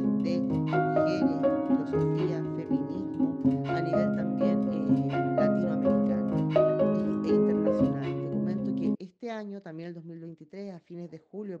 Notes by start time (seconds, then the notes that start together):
Already playing: C#3 G#3 C4 F4 G#4 C#5
0.04 G#3
0.26 C4
0.50 D#3
0.73 F#4 F5
0.96 D#4 D#5
1.21 C#4
1.43 D#4 C#5
1.70 C#4
1.93 D#3 G#4
2.20 F#4
2.45 D#4
2.70 C#4
2.94 D#4
3.20 C#4
3.44 C#3
3.69 F4 F5
3.93 G#3 D#5
4.19 C4
4.41 G#3 C#5
4.67 C4
4.89 C#3
5.13 F4 F5
5.38 G#3 D#5
5.63 C4
5.85 G#3 C#5
6.09 C4
6.32 D#3
6.56 F#4 D#5
6.79 G#3 C#5
7.05 D#4
7.29 G#3 G#4
7.54 D#4
7.67 C5
7.79 C#3 C#5
8.04 F4
8.32 G#3
8.58 C4
8.84 G#3